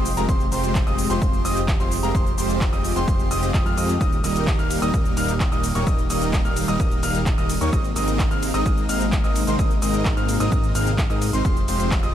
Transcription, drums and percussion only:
0.05 open hi-hat, shaker
0.17 closed hi-hat, shaker
0.29 kick, closed hi-hat, shaker
0.40 closed hi-hat, shaker
0.52 open hi-hat, shaker
0.64 closed hi-hat, shaker
0.75 kick, clap, closed hi-hat, shaker
0.87 closed hi-hat, shaker
0.98 open hi-hat, shaker
1.10 closed hi-hat, shaker
1.22 kick, closed hi-hat, shaker
1.33 closed hi-hat, shaker
1.45 open hi-hat, shaker
1.57 closed hi-hat, shaker
1.68 kick, clap, closed hi-hat, shaker
1.80 closed hi-hat, shaker
1.92 open hi-hat, shaker
2.03 closed hi-hat, shaker
2.15 kick, closed hi-hat, shaker
2.26 closed hi-hat, shaker
2.38 open hi-hat, shaker
2.50 closed hi-hat, shaker
2.61 kick, clap, closed hi-hat, shaker
2.73 closed hi-hat, shaker
2.85 open hi-hat, shaker
2.96 closed hi-hat, shaker
3.08 kick, closed hi-hat, shaker
3.19 closed hi-hat, shaker
3.31 open hi-hat, shaker
3.43 closed hi-hat, shaker
3.54 kick, clap, closed hi-hat, shaker
3.66 closed hi-hat, shaker
3.77 open hi-hat, shaker
3.89 closed hi-hat, shaker
4.01 kick, closed hi-hat, shaker
4.12 closed hi-hat, shaker
4.24 open hi-hat, ride, shaker
4.36 closed hi-hat, shaker
4.47 kick, clap, closed hi-hat, shaker
4.59 closed hi-hat, shaker
4.71 open hi-hat, ride, shaker
4.82 closed hi-hat, shaker
4.94 kick, closed hi-hat, shaker
5.05 closed hi-hat, shaker
5.17 open hi-hat, ride, shaker
5.29 closed hi-hat, shaker
5.40 kick, clap, closed hi-hat, shaker
5.52 closed hi-hat, shaker
5.64 open hi-hat, ride, shaker
5.75 closed hi-hat, shaker
5.87 kick, closed hi-hat, shaker
5.98 closed hi-hat, shaker
6.10 open hi-hat, ride, shaker
6.22 closed hi-hat, shaker
6.33 kick, clap, closed hi-hat, shaker
6.45 closed hi-hat, shaker
6.57 open hi-hat, ride, shaker
6.68 closed hi-hat, shaker
6.80 kick, closed hi-hat, shaker
6.91 closed hi-hat, shaker
7.03 open hi-hat, ride, shaker
7.15 closed hi-hat, shaker
7.26 kick, clap, closed hi-hat, shaker
7.38 closed hi-hat, shaker
7.50 open hi-hat, ride, shaker
7.61 closed hi-hat, shaker
7.73 kick, closed hi-hat, shaker
7.84 closed hi-hat, shaker
7.96 open hi-hat, ride, shaker
8.08 closed hi-hat, shaker
8.19 kick, clap, closed hi-hat, shaker
8.31 closed hi-hat, shaker
8.43 open hi-hat, ride, shaker
8.54 closed hi-hat, shaker
8.66 kick, closed hi-hat, shaker
8.78 closed hi-hat, shaker
8.89 open hi-hat, ride, shaker
9.01 closed hi-hat, shaker
9.12 kick, clap, closed hi-hat, shaker
9.24 closed hi-hat, shaker
9.36 open hi-hat, ride, shaker
9.47 closed hi-hat, shaker
9.59 kick, closed hi-hat, shaker
9.71 closed hi-hat, shaker
9.82 open hi-hat, ride, shaker
9.94 closed hi-hat, shaker
10.05 kick, clap, closed hi-hat, shaker
10.17 closed hi-hat, shaker
10.29 open hi-hat, ride, shaker
10.40 closed hi-hat, shaker
10.52 kick, closed hi-hat, shaker
10.64 closed hi-hat, shaker
10.75 open hi-hat, ride, shaker
10.87 closed hi-hat, shaker
10.98 kick, clap, closed hi-hat, shaker
11.10 closed hi-hat, shaker
11.22 open hi-hat, ride, shaker
11.33 closed hi-hat, shaker
11.45 kick, closed hi-hat, shaker
11.57 closed hi-hat, shaker
11.68 open hi-hat, ride, shaker
11.80 closed hi-hat, shaker
11.91 kick, clap, closed hi-hat, shaker
12.03 closed hi-hat, shaker

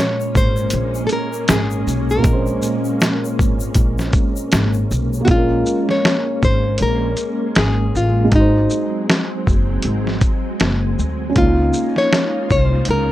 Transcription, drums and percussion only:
0.21 shaker
0.35 kick, shaker
0.57 shaker
0.70 closed hi-hat, shaker
0.95 shaker
1.09 closed hi-hat, shaker
1.33 shaker
1.48 snare, closed hi-hat, shaker
1.71 shaker
1.88 shaker
2.10 shaker
2.24 kick, closed hi-hat, shaker
2.46 shaker
2.62 shaker
2.85 shaker
3.01 snare, closed hi-hat, shaker
3.25 shaker
3.39 kick, shaker
3.60 shaker
3.74 kick, closed hi-hat, shaker
3.98 snare, shaker
4.13 kick, closed hi-hat, shaker
4.36 shaker
4.52 snare, closed hi-hat, shaker
4.74 shaker
4.91 shaker
5.13 shaker
5.28 kick, closed hi-hat
5.66 shaker
5.89 snare
6.05 snare, closed hi-hat
6.43 kick, shaker
6.78 closed hi-hat
7.17 closed hi-hat, shaker
7.55 snare, closed hi-hat
7.95 shaker
8.32 kick, closed hi-hat
8.70 shaker
9.10 snare, closed hi-hat
9.47 kick, shaker
9.82 closed hi-hat
10.07 snare
10.21 kick, closed hi-hat, shaker
10.60 snare, closed hi-hat
10.99 shaker
11.36 kick, closed hi-hat
11.73 shaker
11.96 snare
12.13 snare, closed hi-hat
12.50 kick, shaker
12.85 closed hi-hat

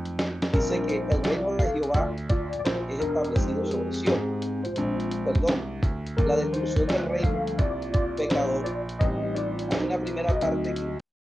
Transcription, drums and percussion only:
0.05 closed hi-hat
0.19 snare, closed hi-hat
0.42 snare, closed hi-hat
0.54 kick, closed hi-hat
0.89 closed hi-hat
1.12 kick, closed hi-hat
1.24 snare, closed hi-hat
1.59 kick, closed hi-hat
1.83 closed hi-hat
1.94 kick, closed hi-hat
2.18 closed hi-hat
2.29 kick, closed hi-hat
2.53 closed hi-hat
2.65 snare, closed hi-hat
3.02 closed hi-hat
3.24 closed hi-hat
3.36 kick, closed hi-hat
3.71 closed hi-hat
3.94 closed hi-hat
4.06 snare, closed hi-hat
4.42 closed hi-hat
4.65 closed hi-hat
4.76 closed hi-hat
5.00 closed hi-hat
5.11 closed hi-hat
5.35 kick, closed hi-hat
5.47 snare, closed hi-hat
5.83 kick, closed hi-hat
6.07 closed hi-hat
6.18 kick, closed hi-hat
6.54 closed hi-hat
6.76 kick, closed hi-hat
6.89 snare, closed hi-hat
7.24 kick, closed hi-hat
7.47 closed hi-hat
7.59 kick, closed hi-hat
7.82 closed hi-hat
7.94 kick, closed hi-hat
8.17 closed hi-hat
8.30 snare, closed hi-hat
8.66 closed hi-hat
8.89 closed hi-hat
9.01 kick, closed hi-hat
9.36 closed hi-hat
9.59 closed hi-hat
9.71 snare, closed hi-hat
9.94 closed hi-hat
10.07 closed hi-hat
10.29 kick, closed hi-hat
10.41 closed hi-hat
10.64 closed hi-hat
10.76 closed hi-hat

